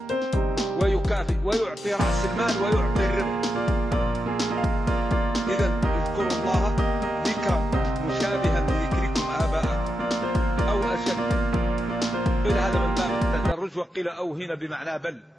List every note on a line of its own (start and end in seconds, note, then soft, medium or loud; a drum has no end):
0.00 0.11 D#3 soft
0.00 0.12 G3 soft
0.00 0.12 A#3 medium
0.00 0.12 A#4 medium
0.09 0.55 C4 medium
0.09 0.59 C5 medium
0.09 closed hi-hat medium
0.22 snare soft
0.33 0.66 C3 soft
0.33 0.57 G3 soft
0.33 0.66 D#4 medium
0.33 kick medium
0.33 closed hi-hat medium
0.57 1.50 G3 medium
0.57 1.49 G4 medium
0.57 snare loud
0.57 closed hi-hat medium
0.81 kick loud
0.81 closed hi-hat medium
1.05 kick medium
1.05 closed hi-hat medium
1.17 closed hi-hat soft
1.29 kick medium
1.29 closed hi-hat medium
1.52 snare loud
1.52 closed hi-hat medium
1.77 open hi-hat medium
1.99 3.87 A#1 medium
1.99 3.87 A#2 medium
1.99 2.34 A#3 medium
1.99 2.34 F4 medium
1.99 2.34 D5 loud
1.99 kick loud
1.99 crash medium
1.99 ride medium
2.24 ride medium
2.36 2.58 A#3 medium
2.36 2.58 F4 medium
2.36 2.59 A#4 medium
2.48 snare loud
2.48 ride medium
2.60 2.94 A#3 medium
2.60 2.94 F4 medium
2.60 2.94 G#4 medium
2.72 kick loud
2.72 ride medium
2.95 3.18 A#3 medium
2.95 3.18 F4 medium
2.95 3.18 D5 medium
2.95 kick medium
2.95 ride medium
3.20 3.53 A#3 medium
3.20 3.54 F4 medium
3.20 3.54 G#4 medium
3.20 ride medium
3.43 snare loud
3.43 ride medium
3.55 3.89 A#3 medium
3.55 3.89 F4 medium
3.55 3.89 D5 medium
3.68 kick medium
3.68 ride medium
3.91 5.78 A#1 medium
3.91 5.78 A#2 medium
3.91 4.24 A#3 medium
3.91 4.25 F4 medium
3.91 4.26 D5 loud
3.91 kick medium
3.91 ride medium
4.15 ride medium
4.26 4.49 A#3 medium
4.26 4.49 F4 medium
4.26 4.49 G#4 medium
4.39 snare loud
4.39 ride medium
4.50 4.84 A#3 medium
4.50 4.85 F4 medium
4.50 4.57 D#5 medium
4.57 4.88 F5 medium
4.64 kick loud
4.64 ride medium
4.87 5.09 A#3 medium
4.87 5.09 F4 medium
4.87 5.10 D5 medium
4.87 kick medium
4.87 ride medium
5.11 5.45 A#3 medium
5.11 5.45 F4 medium
5.11 5.45 D5 medium
5.11 kick medium
5.11 ride medium
5.35 snare loud
5.35 ride medium
5.47 5.80 A#3 medium
5.47 5.80 F4 medium
5.47 5.80 D5 loud
5.59 kick medium
5.59 ride medium
5.83 7.70 D#2 medium
5.83 7.70 D#3 medium
5.83 6.16 A#3 medium
5.83 6.17 G4 medium
5.83 6.17 D#5 medium
5.83 kick loud
5.83 ride medium
6.06 ride medium
6.19 6.41 A#3 medium
6.19 6.41 G4 medium
6.19 6.41 D#5 loud
6.30 snare loud
6.30 ride medium
6.43 6.76 A#3 medium
6.43 6.76 G4 medium
6.43 6.76 D#5 medium
6.54 kick loud
6.54 ride medium
6.78 7.00 A#3 medium
6.78 7.00 G4 medium
6.78 7.01 D#5 loud
6.78 kick medium
6.78 ride medium
7.02 7.35 A#3 medium
7.02 7.35 G4 medium
7.02 7.36 D#5 loud
7.02 ride medium
7.25 snare loud
7.25 ride medium
7.37 7.70 A#3 medium
7.37 7.71 G4 medium
7.37 7.71 D#5 medium
7.49 kick medium
7.49 ride medium
7.72 9.60 C2 medium
7.72 9.60 C3 medium
7.72 8.06 C4 medium
7.72 8.07 G4 medium
7.72 8.07 D#5 medium
7.72 kick medium
7.72 ride medium
7.85 snare soft
7.96 ride medium
8.08 8.31 C4 medium
8.08 8.31 G4 medium
8.08 8.31 D#5 medium
8.20 snare loud
8.20 ride medium
8.33 8.66 C4 medium
8.33 8.66 G4 medium
8.33 8.67 D5 medium
8.44 kick loud
8.44 ride medium
8.68 8.91 C4 medium
8.68 8.91 G4 medium
8.68 8.92 D#5 loud
8.68 kick medium
8.68 ride medium
8.91 9.16 G5 soft
8.91 9.15 D6 medium
8.91 kick medium
8.91 ride soft
9.16 9.40 G5 medium
9.16 9.39 C6 medium
9.16 snare loud
9.16 ride medium
9.40 9.63 D5 soft
9.40 9.86 G5 medium
9.40 kick medium
9.40 open hi-hat medium
9.40 ride medium
9.63 11.51 A#1 medium
9.63 11.51 A#2 medium
9.63 9.97 A#3 medium
9.63 9.98 F4 medium
9.63 9.98 D5 medium
9.63 kick loud
9.63 ride medium
9.86 ride medium
9.99 10.20 A#3 medium
9.99 10.21 F4 medium
9.99 10.22 D5 medium
10.11 snare loud
10.11 ride medium
10.21 10.56 A#3 medium
10.21 10.56 F4 medium
10.21 10.57 C5 medium
10.35 kick loud
10.35 ride medium
10.57 10.80 A#3 medium
10.57 10.80 F4 medium
10.57 10.81 D5 loud
10.57 kick medium
10.57 ride medium
10.81 11.15 A#3 medium
10.81 11.16 F4 medium
10.81 11.16 A#4 loud
10.81 ride soft
11.06 snare loud
11.06 ride medium
11.17 11.51 A#3 medium
11.17 11.51 F4 medium
11.17 11.52 D5 medium
11.31 kick medium
11.31 ride medium
11.53 13.40 A#1 medium
11.53 13.40 A#2 medium
11.53 11.86 A#3 medium
11.53 11.87 F4 medium
11.53 11.88 D5 medium
11.53 kick loud
11.53 ride medium
11.78 ride medium
11.88 12.11 A#3 medium
11.88 12.12 F4 medium
11.88 12.12 D5 medium
12.02 snare loud
12.02 ride medium
12.12 12.47 A#3 medium
12.12 12.47 F4 medium
12.12 12.47 C5 medium
12.26 kick loud
12.26 ride medium
12.48 12.71 A#3 loud
12.48 12.71 F4 medium
12.48 12.72 D5 loud
12.48 kick medium
12.48 ride medium
12.72 13.06 A#3 medium
12.72 13.07 F4 medium
12.72 13.07 G4 medium
12.72 kick medium
12.72 ride medium
12.97 snare loud
12.97 ride medium
13.08 13.42 A#3 medium
13.08 13.42 F4 medium
13.08 13.43 D5 loud
13.21 kick medium
13.21 ride medium
13.43 13.52 D#2 medium
13.43 13.52 D#3 medium
13.43 13.52 A#3 medium
13.43 13.52 G4 medium
13.43 13.52 D#5 loud
13.43 kick loud
13.43 ride medium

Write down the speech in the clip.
ويكافئ ويعطي رأس المال ويعطي الربح. إذا اذكروا الله ذكرا مشابها لذكركم آباءكم أو أشد. قيل هذا من باب التدرج وقيل أو هنا بمعنى بل.